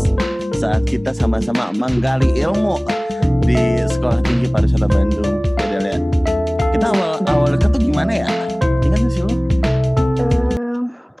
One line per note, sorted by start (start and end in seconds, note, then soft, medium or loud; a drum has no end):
0.00 0.13 G1 medium
0.00 2.18 G3 soft
0.00 1.19 A#3 soft
0.00 0.16 C4 medium
0.00 0.19 F4 medium
0.00 0.22 A4 medium
0.05 kick medium
0.05 closed hi-hat soft
0.05 shaker soft
0.18 0.52 F4 medium
0.18 0.54 C5 medium
0.18 snare medium
0.18 closed hi-hat medium
0.18 shaker medium
0.39 closed hi-hat soft
0.39 high conga medium
0.39 shaker soft
0.52 1.37 A1 medium
0.52 1.85 D4 medium
0.52 1.84 A#4 medium
0.52 closed hi-hat medium
0.52 low conga medium
0.52 shaker soft
0.73 kick medium
0.73 closed hi-hat medium
0.73 shaker soft
0.87 closed hi-hat medium
0.87 high conga soft
0.87 shaker medium
1.06 closed hi-hat soft
1.06 shaker soft
1.20 1.51 A#3 soft
1.20 1.51 F4 soft
1.20 1.51 A4 soft
1.20 kick medium
1.20 closed hi-hat medium
1.20 shaker medium
1.41 closed hi-hat medium
1.41 high conga medium
1.41 shaker soft
1.54 snare loud
1.54 closed hi-hat medium
1.54 shaker medium
1.74 closed hi-hat soft
1.74 shaker soft
1.88 2.19 C2 medium
1.88 snare soft
1.88 closed hi-hat medium
1.88 low conga medium
1.88 shaker soft
2.07 closed hi-hat medium
2.07 shaker soft
2.20 2.82 D2 medium
2.20 2.54 E4 medium
2.20 2.56 C5 medium
2.20 kick loud
2.20 closed hi-hat medium
2.20 shaker medium
2.41 closed hi-hat medium
2.41 high conga medium
2.41 shaker soft
2.54 2.88 F4 medium
2.54 2.90 D5 medium
2.54 closed hi-hat medium
2.54 low conga medium
2.54 shaker soft
2.76 closed hi-hat soft
2.76 shaker soft
2.89 3.54 A4 medium
2.89 3.59 F5 loud
2.89 snare loud
2.89 closed hi-hat medium
2.89 shaker medium
3.10 closed hi-hat soft
3.10 high conga medium
3.10 shaker soft
3.23 4.06 C2 medium
3.23 4.56 F3 medium
3.23 4.56 C4 soft
3.23 5.89 D4 medium
3.23 kick loud
3.23 closed hi-hat medium
3.23 low conga medium
3.23 shaker soft
3.43 kick medium
3.43 closed hi-hat medium
3.43 shaker soft
3.55 3.88 A4 medium
3.55 3.91 E5 medium
3.55 closed hi-hat loud
3.55 high conga soft
3.55 shaker medium
3.76 closed hi-hat soft
3.76 shaker soft
3.90 4.54 E4 medium
3.90 4.54 C5 medium
3.90 closed hi-hat medium
3.90 shaker medium
4.11 kick medium
4.11 closed hi-hat soft
4.11 high conga medium
4.11 shaker soft
4.24 4.54 C2 medium
4.24 snare loud
4.24 closed hi-hat medium
4.24 shaker medium
4.44 closed hi-hat soft
4.44 shaker soft
4.57 4.88 C2 medium
4.57 4.88 F3 soft
4.57 4.88 C4 soft
4.57 4.89 E4 soft
4.57 kick medium
4.57 closed hi-hat medium
4.57 low conga medium
4.57 shaker soft
4.77 closed hi-hat medium
4.77 shaker soft
4.90 5.52 D2 medium
4.90 5.24 E4 medium
4.90 5.26 C5 medium
4.90 kick loud
4.90 closed hi-hat medium
4.90 shaker medium
5.11 closed hi-hat medium
5.11 high conga medium
5.11 shaker soft
5.24 5.57 F4 medium
5.24 5.60 D5 medium
5.24 closed hi-hat medium
5.24 low conga medium
5.24 shaker soft
5.44 kick medium
5.44 closed hi-hat soft
5.44 shaker soft
5.58 6.23 A4 medium
5.58 6.28 F5 medium
5.58 snare loud
5.58 closed hi-hat medium
5.58 shaker medium
5.79 closed hi-hat soft
5.79 high conga medium
5.79 shaker soft
5.92 6.76 E2 medium
5.92 6.90 C4 medium
5.92 6.91 D4 medium
5.92 6.90 F4 medium
5.92 closed hi-hat medium
5.92 low conga medium
5.92 shaker soft
6.12 kick medium
6.12 closed hi-hat soft
6.12 shaker soft
6.25 6.58 A4 medium
6.25 6.57 E5 loud
6.25 closed hi-hat loud
6.25 high conga soft
6.25 shaker medium
6.46 closed hi-hat soft
6.46 shaker soft
6.59 7.24 A4 medium
6.59 7.29 F5 loud
6.59 kick medium
6.59 closed hi-hat medium
6.59 shaker medium
6.81 closed hi-hat medium
6.81 high conga medium
6.81 shaker soft
6.94 snare loud
6.94 closed hi-hat medium
6.94 shaker medium
7.13 closed hi-hat soft
7.13 shaker soft
7.27 7.58 C2 medium
7.27 7.58 F3 soft
7.27 7.58 C4 soft
7.27 7.59 E4 medium
7.27 8.26 F4 medium
7.27 8.24 D5 medium
7.27 snare soft
7.27 closed hi-hat medium
7.27 low conga medium
7.27 shaker soft
7.46 closed hi-hat medium
7.46 shaker soft
7.61 8.22 D2 medium
7.61 kick loud
7.61 closed hi-hat medium
7.61 shaker medium
7.80 closed hi-hat soft
7.80 high conga medium
7.80 shaker soft
7.93 8.92 F3 medium
7.93 8.92 C4 soft
7.93 8.93 E5 medium
7.93 closed hi-hat medium
7.93 low conga medium
7.93 shaker soft
8.15 closed hi-hat soft
8.15 shaker soft
8.28 8.61 A4 medium
8.28 8.63 F5 medium
8.28 snare loud
8.28 closed hi-hat medium
8.28 shaker medium
8.49 closed hi-hat soft
8.49 high conga medium
8.49 shaker soft
8.61 9.46 C2 medium
8.61 9.30 E4 medium
8.61 9.59 C5 loud
8.61 kick medium
8.61 closed hi-hat medium
8.61 low conga medium
8.61 shaker soft
8.82 kick medium
8.82 closed hi-hat soft
8.82 shaker soft
8.96 closed hi-hat loud
8.96 high conga soft
8.96 shaker medium
9.16 closed hi-hat soft
9.16 shaker soft
9.29 9.60 F3 medium
9.29 9.61 C4 soft
9.29 9.61 E4 medium
9.29 closed hi-hat medium
9.29 shaker medium
9.50 kick loud
9.50 closed hi-hat medium
9.50 high conga medium
9.50 shaker soft
9.63 9.94 C2 loud
9.63 9.95 A4 medium
9.63 9.98 E5 medium
9.63 snare loud
9.63 closed hi-hat medium
9.63 shaker medium
9.84 closed hi-hat soft
9.84 shaker soft
9.97 10.27 C2 medium
9.97 10.57 C4 medium
9.97 10.57 A4 medium
9.97 kick medium
9.97 closed hi-hat medium
9.97 low conga medium
9.97 shaker soft
10.17 closed hi-hat medium
10.17 shaker soft
10.30 10.57 D2 loud
10.30 kick loud
10.30 closed hi-hat medium
10.30 shaker medium
10.51 closed hi-hat medium
10.51 high conga medium
10.51 shaker soft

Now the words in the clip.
saat kita sama-sama menggali ilmu di Sekolah Tinggi Pariwisata Bandung ya Delia. Kita iya, awal awal deket tuh gimana ya? Ingat gak sih lo? Uh,